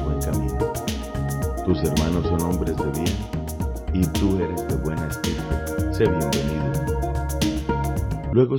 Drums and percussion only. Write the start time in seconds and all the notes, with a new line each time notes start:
0.21 shaker
0.33 kick, shaker
0.48 shaker
0.60 cajon bass
0.75 cajon bass, cajon slap, shaker
0.87 kick, snare, shaker
1.02 cajon slap, shaker
1.15 cajon bass
1.29 cajon slap, shaker
1.42 kick, shaker
1.57 shaker
1.85 shaker
1.97 kick, snare, shaker
2.12 shaker
2.39 shaker
2.51 kick, shaker
2.67 low conga, shaker
2.78 cajon bass
2.94 cajon slap, shaker
3.06 kick, snare, shaker
3.20 cajon slap, shaker
3.33 low conga
3.48 cajon slap, shaker
3.60 kick, shaker
3.74 cajon slap, shaker
4.03 low conga, shaker
4.15 kick, snare, shaker
4.30 shaker
4.57 shaker
4.69 kick, low conga, shaker
4.85 shaker
4.97 cajon bass
5.10 cajon bass, cajon slap, shaker
5.24 kick, snare, shaker
5.38 cajon slap, low conga, shaker
5.51 cajon bass
5.67 cajon slap, shaker
5.78 kick, shaker
5.94 shaker
6.06 low conga
6.21 shaker
6.33 kick, snare, shaker
6.48 shaker
6.74 low conga, shaker
6.87 kick, shaker
7.02 shaker
7.15 cajon bass
7.29 cajon slap, shaker
7.42 kick, snare, low conga, shaker
7.56 cajon slap, shaker
7.84 cajon slap, shaker
7.96 kick, shaker
8.11 cajon slap, low conga, shaker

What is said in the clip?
buen camino. Tus hermanos son hombres de bien, y tú eres de buena estirpe, sé bienvenido. Luego